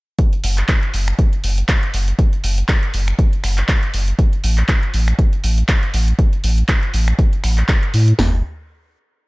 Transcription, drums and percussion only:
0.19 kick loud
0.19 closed hi-hat soft
0.33 closed hi-hat soft
0.44 open hi-hat loud
0.58 clap soft
0.58 closed hi-hat medium
0.68 kick loud
0.68 clap loud
0.68 closed hi-hat medium
0.83 closed hi-hat soft
0.94 open hi-hat medium
1.08 finger snap medium
1.08 closed hi-hat medium
1.19 kick loud
1.19 closed hi-hat medium
1.33 closed hi-hat soft
1.44 open hi-hat loud
1.58 closed hi-hat medium
1.69 finger snap medium
1.69 kick loud
1.69 clap loud
1.69 closed hi-hat soft
1.83 closed hi-hat soft
1.94 open hi-hat medium
2.08 closed hi-hat medium
2.19 kick loud
2.19 closed hi-hat medium
2.33 closed hi-hat soft
2.44 open hi-hat loud
2.58 closed hi-hat medium
2.69 kick loud
2.69 clap loud
2.69 closed hi-hat medium
2.83 closed hi-hat soft
2.94 open hi-hat medium
3.08 finger snap medium
3.08 closed hi-hat medium
3.19 kick loud
3.19 closed hi-hat medium
3.33 closed hi-hat soft
3.44 finger snap medium
3.44 open hi-hat loud
3.58 clap soft
3.58 closed hi-hat medium
3.68 kick loud
3.68 clap loud
3.68 closed hi-hat soft
3.83 closed hi-hat soft
3.94 open hi-hat loud
4.08 closed hi-hat medium
4.19 kick loud
4.19 closed hi-hat medium
4.33 closed hi-hat soft
4.44 open hi-hat loud
4.58 clap soft
4.58 closed hi-hat soft
4.68 kick loud
4.68 clap loud
4.68 closed hi-hat soft
4.83 closed hi-hat soft
4.94 open hi-hat medium
5.08 finger snap medium
5.08 closed hi-hat medium
5.19 kick loud
5.19 closed hi-hat medium
5.33 closed hi-hat soft
5.44 open hi-hat loud
5.58 closed hi-hat medium
5.69 finger snap medium
5.69 kick loud
5.69 clap loud
5.69 closed hi-hat medium
5.83 closed hi-hat soft
5.94 open hi-hat loud
6.08 closed hi-hat soft
6.19 kick loud
6.19 closed hi-hat soft
6.33 closed hi-hat soft
6.44 open hi-hat loud
6.58 closed hi-hat soft
6.68 kick loud
6.68 clap loud
6.68 closed hi-hat soft
6.83 closed hi-hat soft
6.94 open hi-hat loud
7.08 finger snap medium
7.08 closed hi-hat soft
7.19 kick loud
7.19 closed hi-hat soft
7.33 closed hi-hat soft
7.44 finger snap medium
7.44 open hi-hat loud
7.58 clap soft
7.58 closed hi-hat soft
7.69 kick loud
7.69 clap loud
7.69 closed hi-hat soft
7.83 closed hi-hat soft
7.94 open hi-hat loud
8.08 closed hi-hat soft
8.19 snare loud
8.19 floor tom loud
8.19 open hi-hat medium

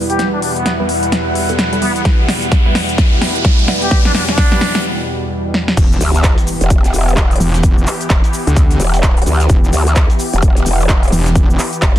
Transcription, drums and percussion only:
0.10 closed hi-hat medium
0.19 snare medium
0.19 closed hi-hat medium
0.42 open hi-hat loud
0.56 closed hi-hat medium
0.66 snare medium
0.66 closed hi-hat medium
0.89 open hi-hat medium
1.03 closed hi-hat medium
1.12 snare medium
1.12 closed hi-hat medium
1.35 open hi-hat loud
1.49 closed hi-hat medium
1.59 snare medium
1.59 closed hi-hat medium
1.73 closed hi-hat soft
1.82 open hi-hat loud
1.96 closed hi-hat medium
2.05 kick loud
2.05 snare medium
2.05 closed hi-hat medium
2.28 snare medium
2.28 open hi-hat loud
2.42 closed hi-hat medium
2.52 kick loud
2.52 snare medium
2.52 closed hi-hat medium
2.75 snare medium
2.75 open hi-hat loud
2.89 closed hi-hat medium
2.98 kick loud
2.98 snare medium
2.98 closed hi-hat medium
3.22 snare medium
3.22 open hi-hat loud
3.35 closed hi-hat medium
3.45 kick loud
3.45 snare medium
3.45 closed hi-hat medium
3.59 closed hi-hat soft
3.68 snare medium
3.68 open hi-hat loud
3.82 closed hi-hat medium
3.91 kick loud
3.91 snare medium
3.91 closed hi-hat medium
4.05 snare medium
4.15 snare medium
4.15 open hi-hat loud
4.29 snare medium
4.29 closed hi-hat medium
4.38 kick loud
4.38 snare loud
4.38 closed hi-hat medium
4.52 snare medium
4.61 snare loud
4.61 open hi-hat loud
4.75 snare medium
4.75 closed hi-hat medium
5.54 snare medium
5.68 snare medium
5.77 kick loud
5.77 closed hi-hat medium
5.77 crash loud
5.77 cabasa soft
5.77 shaker medium
5.92 cabasa soft
6.01 open hi-hat loud
6.01 cabasa medium
6.01 shaker medium
6.15 closed hi-hat medium
6.15 cabasa soft
6.24 kick loud
6.24 snare loud
6.24 clap loud
6.24 closed hi-hat medium
6.24 cabasa soft
6.24 shaker medium
6.38 closed hi-hat soft
6.38 cabasa soft
6.47 open hi-hat medium
6.47 cabasa medium
6.47 shaker medium
6.61 closed hi-hat medium
6.61 cabasa soft
6.70 kick loud
6.70 closed hi-hat medium
6.70 cabasa soft
6.70 shaker medium
6.84 snare soft
6.84 closed hi-hat medium
6.84 cabasa soft
6.94 open hi-hat loud
6.94 cabasa medium
6.94 shaker medium
7.08 cabasa soft
7.17 kick loud
7.17 snare loud
7.17 clap loud
7.17 closed hi-hat medium
7.17 cabasa soft
7.17 shaker medium
7.31 closed hi-hat medium
7.31 cabasa soft
7.36 closed hi-hat medium
7.40 open hi-hat medium
7.40 cabasa medium
7.40 shaker medium
7.54 snare medium
7.54 closed hi-hat medium
7.54 cabasa soft
7.63 kick loud
7.63 closed hi-hat medium
7.63 cabasa soft
7.63 shaker medium
7.78 cabasa soft
7.87 clap medium
7.87 open hi-hat loud
7.87 cabasa medium
7.87 shaker medium
8.01 closed hi-hat medium
8.01 cabasa soft
8.10 kick loud
8.10 snare loud
8.10 clap loud
8.10 closed hi-hat medium
8.10 cabasa soft
8.10 shaker medium
8.24 closed hi-hat soft
8.24 cabasa soft
8.33 open hi-hat loud
8.33 cabasa medium
8.33 shaker medium
8.47 closed hi-hat medium
8.47 cabasa soft
8.56 kick loud
8.56 closed hi-hat medium
8.56 cabasa soft
8.56 shaker medium
8.70 snare soft
8.70 closed hi-hat medium
8.70 cabasa soft
8.80 open hi-hat loud
8.80 cabasa medium
8.80 shaker medium
8.94 closed hi-hat soft
8.94 cabasa soft
9.03 kick loud
9.03 snare loud
9.03 clap loud
9.03 closed hi-hat medium
9.03 cabasa soft
9.03 shaker medium
9.17 closed hi-hat medium
9.17 cabasa soft
9.22 closed hi-hat medium
9.26 open hi-hat loud
9.26 cabasa medium
9.26 shaker medium
9.40 snare soft
9.40 closed hi-hat medium
9.40 cabasa soft
9.49 kick loud
9.49 closed hi-hat medium
9.49 cabasa soft
9.49 shaker medium
9.64 cabasa soft
9.73 open hi-hat loud
9.73 cabasa medium
9.73 shaker medium
9.87 closed hi-hat medium
9.87 cabasa soft
9.96 kick loud
9.96 snare loud
9.96 clap loud
9.96 closed hi-hat medium
9.96 cabasa soft
9.96 shaker medium
10.10 closed hi-hat soft
10.10 cabasa soft
10.19 open hi-hat loud
10.19 cabasa medium
10.19 shaker medium
10.33 closed hi-hat medium
10.33 cabasa soft
10.42 kick loud
10.42 closed hi-hat medium
10.42 cabasa soft
10.42 shaker medium
10.56 snare soft
10.56 closed hi-hat medium
10.56 cabasa soft
10.66 open hi-hat loud
10.66 cabasa medium
10.66 shaker medium
10.81 cabasa soft
10.89 kick loud
10.89 snare loud
10.89 clap loud
10.89 closed hi-hat medium
10.89 cabasa soft
10.89 shaker medium
11.03 closed hi-hat soft
11.03 cabasa soft
11.08 closed hi-hat medium
11.12 open hi-hat loud
11.12 cabasa medium
11.12 shaker medium
11.26 snare medium
11.26 closed hi-hat medium
11.26 cabasa soft
11.35 kick loud
11.35 closed hi-hat medium
11.35 cabasa soft
11.35 shaker medium
11.50 cabasa soft
11.59 clap medium
11.59 open hi-hat loud
11.59 cabasa medium
11.59 shaker medium
11.73 closed hi-hat soft
11.73 cabasa soft
11.82 kick loud
11.82 snare loud
11.82 clap loud
11.82 closed hi-hat medium
11.82 cabasa soft
11.82 shaker medium

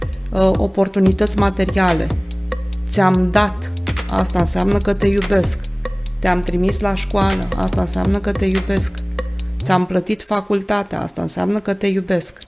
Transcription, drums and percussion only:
0.02 kick loud
0.02 cross-stick loud
0.02 closed hi-hat medium
0.13 closed hi-hat medium
0.44 closed hi-hat medium
0.55 kick medium
1.06 kick loud
1.06 closed hi-hat medium
1.12 closed hi-hat medium
1.27 closed hi-hat medium
1.38 kick loud
1.48 closed hi-hat medium
1.69 kick loud
1.69 cross-stick loud
1.69 closed hi-hat soft
1.74 closed hi-hat medium
1.80 closed hi-hat medium
1.85 closed hi-hat medium
1.89 clap loud
2.10 kick medium
2.10 closed hi-hat medium
2.31 closed hi-hat medium
2.52 cross-stick loud
2.52 closed hi-hat medium
2.73 closed hi-hat medium
2.94 closed hi-hat medium
3.14 closed hi-hat medium
3.35 kick loud
3.35 cross-stick loud
3.35 closed hi-hat medium
3.77 closed hi-hat medium
3.88 kick medium
3.88 clap medium
3.98 clap loud
4.09 closed hi-hat medium
4.19 cross-stick loud
4.19 closed hi-hat medium
4.30 closed hi-hat medium
4.39 kick loud
4.39 closed hi-hat medium
4.60 closed hi-hat medium
4.71 kick loud
4.81 closed hi-hat medium
5.02 kick loud
5.02 cross-stick loud
5.02 closed hi-hat soft
5.07 closed hi-hat medium
5.13 closed hi-hat medium
5.18 closed hi-hat medium
5.23 clap loud
5.44 kick loud
5.44 closed hi-hat medium
5.64 closed hi-hat medium
5.85 cross-stick loud
5.85 closed hi-hat medium
6.06 closed hi-hat medium
6.27 closed hi-hat medium
6.48 closed hi-hat medium
6.69 kick loud
6.69 cross-stick loud
6.69 closed hi-hat medium
6.80 closed hi-hat medium
7.10 closed hi-hat medium
7.21 kick medium
7.31 clap loud
7.42 closed hi-hat medium
7.52 cross-stick loud
7.52 open hi-hat medium
7.63 closed hi-hat medium
7.68 closed hi-hat medium
7.73 kick loud
7.73 closed hi-hat medium
7.78 closed hi-hat medium
7.93 closed hi-hat medium
8.05 kick loud
8.14 closed hi-hat medium
8.35 kick loud
8.35 cross-stick loud
8.35 closed hi-hat soft
8.41 closed hi-hat medium
8.46 closed hi-hat medium
8.51 closed hi-hat medium
8.56 clap loud
8.77 kick loud
8.77 closed hi-hat medium
8.98 closed hi-hat medium
9.19 cross-stick loud
9.19 closed hi-hat medium
9.39 closed hi-hat medium
9.60 closed hi-hat medium

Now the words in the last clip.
uh, oportunități materiale. Ți-am dat, asta înseamnă că te iubesc. Te-am trimis la școală, asta înseamnă că te iubesc. Ți-am plătit facultatea, asta înseamnă că te iubesc.